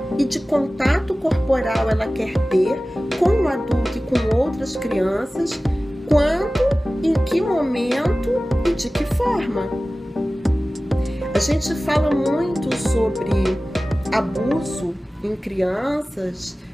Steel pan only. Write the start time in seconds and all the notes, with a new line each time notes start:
1.31 C5
1.62 C5
1.75 D#5
2.36 C5
2.65 A#4
3.26 C5
3.55 A#4
3.71 C5
4.15 D#5
4.75 C5
6.11 C5
6.41 C5
6.55 D5
7.15 C5
7.46 A#4
8.05 C5
8.35 A#4
8.51 C5
8.95 D5
9.55 A#4
10.91 C5
11.22 C5
11.36 D#5
11.96 C5
12.25 A#4
12.85 C5
13.15 A#4
13.31 C5
13.75 D#5
14.36 C5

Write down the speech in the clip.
e de contato corporal ela quer ter com o adulto e com outras crianças, quanto, em que momento e de que forma. A gente fala muito sobre abuso em crianças,